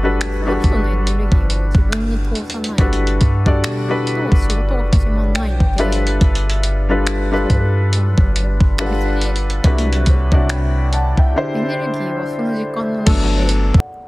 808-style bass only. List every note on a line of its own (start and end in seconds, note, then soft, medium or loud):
0.00 0.60 G1 loud
0.64 1.29 G1 loud
1.32 1.73 G1 medium
1.75 2.33 G1 medium
2.78 3.20 G1 loud
3.21 3.65 G2 loud
3.64 4.28 B2 medium
4.32 4.76 G1 loud
4.75 4.92 F#1 medium
4.93 5.37 G1 loud
5.35 5.59 B1 medium
5.60 6.19 G1 loud
6.21 7.46 G1 loud
7.50 8.15 G2 loud
8.18 8.59 G1 loud
8.60 9.60 G1 loud
9.64 10.05 C2 loud
10.07 10.31 C2 loud
10.32 11.14 C2 loud
11.17 11.35 C2 loud
13.07 13.72 G1 loud
13.74 13.80 G1 loud